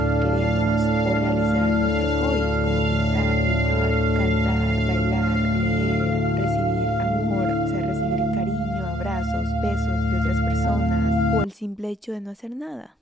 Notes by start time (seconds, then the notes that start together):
Already playing: D2 A2 D4 D5 F5 A5
8.33 D2 A2 F5
10.64 C4